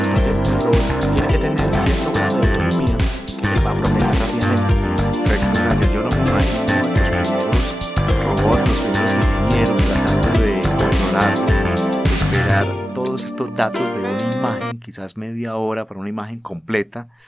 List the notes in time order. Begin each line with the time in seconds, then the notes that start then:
Already playing: G2 G3 C4 D4 E4 A#4
0.04 closed hi-hat, shaker
0.16 E4 A#4 C5, kick, closed hi-hat, shaker
0.32 G1
0.44 G1, open hi-hat, shaker
0.60 closed hi-hat, shaker
0.73 kick, snare, closed hi-hat, shaker
0.89 C2
1.01 G1, open hi-hat, shaker
1.17 G1 G3 C4 D4 E4 A#4, closed hi-hat, shaker
1.29 F3 G3 C4 E4 G4 A4, kick, closed hi-hat, shaker
1.58 G1, open hi-hat, shaker
1.73 F1 E4 G4 A4, closed hi-hat, shaker
1.86 kick, snare, closed hi-hat, shaker
2.01 muted clean electric guitar stroke
2.14 G2, muted clean electric guitar stroke, open hi-hat, shaker
2.30 closed hi-hat, shaker
2.43 G2 E4 G4 A4, kick, closed hi-hat, shaker
2.59 F2
2.71 open hi-hat, shaker
2.87 kick, closed hi-hat, shaker
2.99 kick, snare, closed hi-hat, shaker
3.28 G3 C4 E4 F4 A4, muted slap bass stroke, open hi-hat, shaker
3.43 G2, closed hi-hat, shaker
3.55 G1 G3 A#3 D4 F4 G4 A#4 D5 A5, kick, closed hi-hat, shaker
3.85 G1, open hi-hat, shaker
4.00 F1 F4 G4 A#4, closed hi-hat, shaker
4.13 kick, snare, closed hi-hat, shaker
4.28 muted clean electric guitar stroke
4.41 G2, muted clean electric guitar stroke, open hi-hat, shaker
4.56 closed hi-hat, shaker
4.69 F4 G4 A#4, kick, closed hi-hat, shaker
4.85 F2
4.98 G1, open hi-hat, shaker
5.13 closed hi-hat, shaker
5.26 kick, snare, closed hi-hat, shaker
5.42 C2
5.54 F2, open hi-hat, shaker
5.70 G1 G3 A#3 D4 F4 A4, closed hi-hat, shaker
5.82 F3 C4 D4 E4 F4 A4 C5 E5, kick, closed hi-hat, shaker
6.11 G1, open hi-hat, shaker
6.26 F1 E4 F4 C5, closed hi-hat, shaker
6.39 kick, snare, closed hi-hat, shaker
6.54 muted clean electric guitar stroke
6.67 G2, muted clean electric guitar stroke, open hi-hat, shaker
6.83 closed hi-hat, shaker
6.95 G2 E4 F4 C5, kick, closed hi-hat, shaker
7.12 F2
7.25 open hi-hat, shaker
7.39 F3 C4 D4 E4 A4, closed hi-hat, shaker
7.52 kick, snare, closed hi-hat, shaker
7.81 muted slap bass stroke, open hi-hat, shaker
7.96 G1, closed hi-hat, shaker
8.08 G1 G3 C4 D4 E4 A#4 C5, kick, closed hi-hat, shaker
8.37 G1, open hi-hat, shaker
8.52 G1 E4 A#4 D5, closed hi-hat, shaker
8.66 kick, snare, closed hi-hat, shaker
8.80 muted clean electric guitar stroke
8.93 G2, muted clean electric guitar stroke, open hi-hat, shaker
9.09 closed hi-hat, shaker
9.21 E4 A#4 C5, kick, closed hi-hat, shaker
9.38 G1
9.51 G1, open hi-hat, shaker
9.66 closed hi-hat, shaker
9.79 kick, snare, closed hi-hat, shaker
9.95 C2
10.07 G1, open hi-hat, shaker
10.22 G1 G3 C4 D4 E4 A#4, closed hi-hat, shaker
10.35 F3 G3 C4 E4 G4 A4, kick, closed hi-hat, shaker
10.64 G1, open hi-hat, shaker
10.79 F1 E4 G4 A4, closed hi-hat, shaker
10.92 kick, snare, closed hi-hat, shaker
11.07 muted clean electric guitar stroke
11.20 G2, muted clean electric guitar stroke, open hi-hat, shaker
11.36 closed hi-hat, shaker
11.48 G2 E4 G4 A4, kick, closed hi-hat, shaker
11.64 F2
11.77 open hi-hat, shaker
11.92 closed hi-hat, shaker
12.05 kick, snare, closed hi-hat, high tom, shaker
12.21 G1, high tom
12.33 F2 G3 C4 E4 F4 A4, open hi-hat, mid tom, shaker
12.49 G2, closed hi-hat, mid tom, shaker
12.61 G3 A#3 D4 F4 G4 A#4 D5 A5, closed hi-hat
13.05 muted clean electric guitar stroke, closed hi-hat
13.18 muted clean electric guitar stroke, closed hi-hat
13.46 muted clean electric guitar stroke
13.62 closed hi-hat
13.74 F4 G4 A#4, closed hi-hat
14.04 C4
14.19 closed hi-hat
14.32 closed hi-hat
14.46 muted clean electric guitar stroke
14.59 A#3, muted clean electric guitar stroke